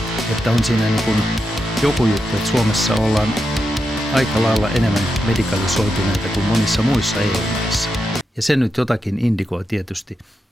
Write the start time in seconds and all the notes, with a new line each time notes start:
Already playing: A2 E3
0.00 A1 A3
0.18 A1 A2 E3 A3, snare, crash
0.38 A1 A2 E3 A3, kick, crash
0.57 A1 A2 E3 A3, kick, crash
0.78 A1 A2 E3 A3, crash
0.97 A1 A2 E3 A3, snare, crash
1.18 A1 A2 E3 A3, crash
1.38 A1 A2 E3 A3, kick, crash
1.57 A1 A2 E3 A3, kick, crash
1.77 A1 A2 E3 A3, snare, crash
1.97 A1 A2 E3 A3, kick, crash
2.17 A1 A2 E3 A3, kick, crash
2.36 A1 A2 E3 A3, crash
2.56 A1 A2 E3 A3, snare, crash
2.75 A1 A2 E3 A3, crash
2.95 D2 D3 A3 D4, kick, crash
3.15 D2 D3 A3 D4, kick, crash
3.37 D2 D3 A3 D4, snare, crash
3.56 D2 D3 A3 D4, kick, crash
3.76 D2 D3 A3 D4, kick, crash
3.96 D2 D3 A3 D4, crash
4.17 D2 D3 A3 D4, snare, crash
4.36 G2 D3 A3 D4, crash
4.56 F1 F2 C3 F3, kick, crash
4.74 F1 F2 C3 F3, kick, crash
4.95 F1 F2 C3 F3, snare, crash
5.14 F1 F2 C3 F3, kick, crash
5.34 F1 F2 C3 F3, kick, crash
5.54 F1 F2 C3 F3, crash
5.75 F1 F2 C3 F3, snare, crash
5.94 F1 F2 C3 F3, crash
6.14 A1 A2 E3 A3, kick, crash
6.34 A1 A2 E3 A3, kick, crash
6.55 A1 A2 E3 A3, snare, crash
6.74 A1 A2 E3 A3, kick, crash
6.94 A1 A2 E3 A3, kick, crash
7.14 A1 A2 E3 A3, crash
7.34 A1 A2 E3 A3, snare, crash
7.53 A1 A2 E3 A3, crash
7.74 A1 A2 E3 A3, kick, crash
7.95 A1 A2 E3 A3, kick, crash
8.14 A1 A2 E3 A3, snare, crash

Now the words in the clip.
Että on siinä niin kuin joku juttu, että Suomessa ollaan aika lailla enemmän medikalisoituneita kuin monissa muissa EU-maissa. Ja se nyt jotakin indikoi tietysti–